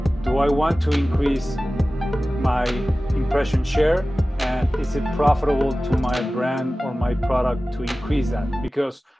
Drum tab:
HH |x-------x---x---x-------x-------|x-------x---x---x-------x-------|x-------x---x---x-------x-------|x-------x---xxxxx-------x-------|
CP |----------------x---------------|----------------x---------------|----------------x---------------|----------------x---------------|
SD |----------------------r---------|------r-------------------------|----------------------r---------|------r-----r-------------------|
BD |o-----------o-------o-----------|o-----------o-------o-----------|o-----------o-------o-----------|o-----------o-------------------|

HH |--------------------------------|
CP |----------------x---------------|
SD |--------------------------------|
BD |--------------------------------|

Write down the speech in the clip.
do I want to increase my impression share? And is it profitable to my brand or my product to increase that? Because